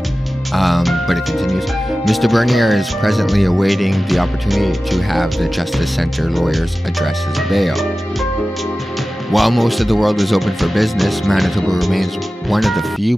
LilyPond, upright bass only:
\new Staff \with { instrumentName = "Upright bass" } { \clef bass \time 4/4 \key c \minor \tempo 4 = 74 c,2.~ c,16 r16 g,8~ | g,4 bes,,4. d,8 c,4 | f,2.~ f,16 r16 d8~ | d4 ees,4. g,8 r16 bes,16 f,8 | }